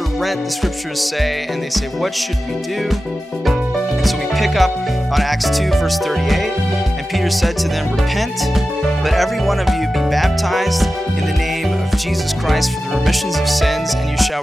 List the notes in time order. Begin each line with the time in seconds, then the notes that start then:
Already playing: D4 B4 F#5
0.05 kick, closed hi-hat
0.21 closed hi-hat
0.34 B2 D4 A4 C#5
0.49 closed hi-hat
0.62 A4 C#5, kick, snare, clap, closed hi-hat
0.77 closed hi-hat
0.90 A4 C#5
1.06 closed hi-hat
1.19 B3 G4 E5, kick, closed hi-hat
1.33 closed hi-hat
1.48 E3 D4 F#4 G4 B4, open hi-hat
1.62 G4 B4, closed hi-hat
1.74 kick, snare, clap, closed hi-hat
1.90 E3 D4 F#4 G4 B4, closed hi-hat
2.03 open hi-hat
2.20 closed hi-hat
2.32 kick, closed hi-hat
2.48 E3 D4 F#4 G4 B4, closed hi-hat
2.62 open hi-hat
2.77 E3 D4 F#4 G4 B4, closed hi-hat
2.90 kick, snare, clap, closed hi-hat
3.05 E3 D4 F#4 G4 B4, closed hi-hat
3.20 open hi-hat
3.32 E3 D4 F#4 G4 B4, closed hi-hat
3.45 B1 F#3 D4 F#4 A4 B4 C#5 D5 F#5, kick, closed hi-hat
3.61 muted clean electric guitar stroke, closed hi-hat
3.74 B2 F#3 D5, muted clean electric guitar stroke, open hi-hat
3.89 B1 D4 A4 C#5 D5 F#5, closed hi-hat
4.03 B2 F#3 A4 D5 F#5, kick, snare, clap, closed hi-hat
4.18 D4 A4 C#5, muted clean electric guitar stroke, closed hi-hat
4.30 D2 F#3 D4 A4 C#5 E5, open hi-hat
4.46 A4 D5 F#5, closed hi-hat
4.60 A4 C#5 F#5, kick, closed hi-hat
4.75 B2 F#3, muted clean electric guitar stroke, closed hi-hat
4.87 B1 A4 C#5 D5 F#5, open hi-hat
5.02 muted clean electric guitar stroke, closed hi-hat
5.15 muted clean electric guitar stroke, kick, snare, clap, closed hi-hat
5.30 A1, muted clean electric guitar stroke, closed hi-hat
5.44 C#2 D4 A4 C#5 D5 E5 F#5, open hi-hat
5.59 D2, muted clean electric guitar stroke, closed hi-hat
5.71 E2 E3 B3 G4 D5 F#5 G5, kick, closed hi-hat
5.88 G4 D5, muted clean electric guitar stroke, closed hi-hat
6.01 F#4 G4 B4 D5, muted clean electric guitar stroke, open hi-hat
6.16 E2 G4 D5 F#5, closed hi-hat
6.28 G4 D5 F#5, kick, snare, clap, closed hi-hat
6.44 F#4 G4 D5, muted clean electric guitar stroke, closed hi-hat
6.56 F#2 E3 B3, muted clean electric guitar stroke, open hi-hat
6.72 F#4 G4 D5 F#5, closed hi-hat
6.86 E3 B3, muted clean electric guitar stroke, kick, closed hi-hat
7.01 muted clean electric guitar stroke, closed hi-hat
7.13 F#2 F#4 G4 D5 F#5, open hi-hat
7.29 G4 D5 F#5, closed hi-hat
7.42 muted clean electric guitar stroke, kick, snare, clap, closed hi-hat
7.50 A3 A4
7.56 E2 B3 F#4 G4 B4 D5, muted clean electric guitar stroke, closed hi-hat
7.64 C#4 C#5
7.69 G1 D4 G4 D5 F#5, open hi-hat
7.78 E4 E5
7.84 A1 E3 B3 F#4 F#5, muted clean electric guitar stroke, closed hi-hat
7.92 G4 G5
7.98 B1 F#3 D4 A4 C#5 D5 F#5 A5, kick, closed hi-hat
8.13 muted clean electric guitar stroke, closed hi-hat
8.26 B2 F#3, muted clean electric guitar stroke, open hi-hat
8.40 B1 D4 A4 C#5 D5 F#5, closed hi-hat
8.54 B2 F#3 A4 D5 F#5, kick, snare, clap, closed hi-hat
8.69 D4 A4 C#5, closed hi-hat
8.82 D2 F#3 D4 A4 D5, muted clean electric guitar stroke, open hi-hat
8.98 A4 D5 F#5, closed hi-hat
9.11 A4 C#5 E5, muted clean electric guitar stroke, kick, closed hi-hat
9.26 B2 F#3, muted clean electric guitar stroke, closed hi-hat
9.38 B1 A4 C#5 D5 F#5, open hi-hat
9.54 A4 D5 F#5, closed hi-hat
9.67 F#5, kick, snare, clap, closed hi-hat
9.82 A1, muted clean electric guitar stroke, closed hi-hat
9.94 C#2 D4 A4 C#5 D5 F#5, open hi-hat
10.10 D2, muted clean electric guitar stroke, closed hi-hat
10.22 E2 E3 B3 G4 D5 E5 F#5 G5, kick, closed hi-hat
10.37 G4 D5, muted clean electric guitar stroke, closed hi-hat
10.50 F#4 G4 B4 D5, muted clean electric guitar stroke, open hi-hat
10.66 E2 G4 D5 F#5, closed hi-hat
10.80 G4 D5 F#5, kick, snare, clap, closed hi-hat
10.94 F#4 G4 D5, muted clean electric guitar stroke, closed hi-hat
11.07 F#2 E3 B3, muted clean electric guitar stroke, open hi-hat
11.21 F#4 G4 D5 F#5, closed hi-hat
11.34 E3 B3, muted clean electric guitar stroke, kick, closed hi-hat
11.50 muted clean electric guitar stroke, closed hi-hat
11.63 F#2 F#4 G4 D5 F#5, open hi-hat
11.79 G4 D5 F#5, closed hi-hat
11.92 kick, snare, clap, closed hi-hat
12.05 E2 B3 F#4 G4 B4 D5, muted clean electric guitar stroke, closed hi-hat
12.15 C#4 C#5
12.19 G1 D4 G4 D5 F#5, open hi-hat
12.29 E4 E5
12.35 A1 E3 B3 F#4 F#5, muted clean electric guitar stroke, closed hi-hat
12.42 G4 G5
12.48 B1 F#3 D4 A4 C#5 D5 F#5 A5, kick, closed hi-hat
12.63 muted clean electric guitar stroke, closed hi-hat
12.77 B2 F#3, muted clean electric guitar stroke, open hi-hat
12.91 B1 D4 A4 C#5 D5 F#5, closed hi-hat
13.05 B2 F#3 A4 D5 F#5, kick, snare, clap, closed hi-hat
13.20 D4 A4 C#5, muted clean electric guitar stroke, closed hi-hat
13.33 D2 F#3 D4 A4 C#5 D5, muted clean electric guitar stroke, open hi-hat
13.48 A4 D5 F#5, closed hi-hat
13.61 A4 C#5 E5, kick, closed hi-hat
13.76 B2 F#3, muted clean electric guitar stroke, closed hi-hat
13.89 B1 A4 C#5 D5 F#5, open hi-hat
14.05 A4 D5 F#5, closed hi-hat
14.18 F#5, muted clean electric guitar stroke, kick, snare, clap, closed hi-hat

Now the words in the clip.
are rent, the scriptures say, and they say, What should we do? And so we pick up on Acts 2, verse 38. And Peter said to them, Repent let every one of you be baptized in the name of Jesus Christ for the remissions of sins, and you shall